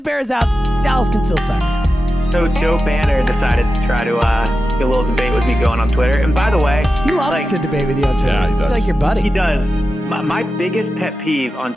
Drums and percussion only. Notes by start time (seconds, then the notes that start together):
0.41 kick, closed hi-hat
0.65 closed hi-hat
0.89 closed hi-hat
1.13 closed hi-hat
1.37 finger snap, closed hi-hat
1.60 closed hi-hat
1.85 kick, closed hi-hat
2.08 closed hi-hat
2.32 closed hi-hat
2.56 closed hi-hat
2.79 closed hi-hat
3.03 kick, closed hi-hat
3.27 finger snap, closed hi-hat
3.51 kick, closed hi-hat
3.75 closed hi-hat
3.99 closed hi-hat
4.22 kick, closed hi-hat
4.46 closed hi-hat
4.70 closed hi-hat
4.94 closed hi-hat
5.18 finger snap, closed hi-hat
5.41 closed hi-hat
5.65 kick, closed hi-hat
5.89 closed hi-hat
6.13 closed hi-hat
6.36 closed hi-hat
6.60 closed hi-hat
6.84 kick, closed hi-hat, open hi-hat
6.96 closed hi-hat
7.08 finger snap, closed hi-hat
7.32 closed hi-hat
7.56 closed hi-hat
7.80 closed hi-hat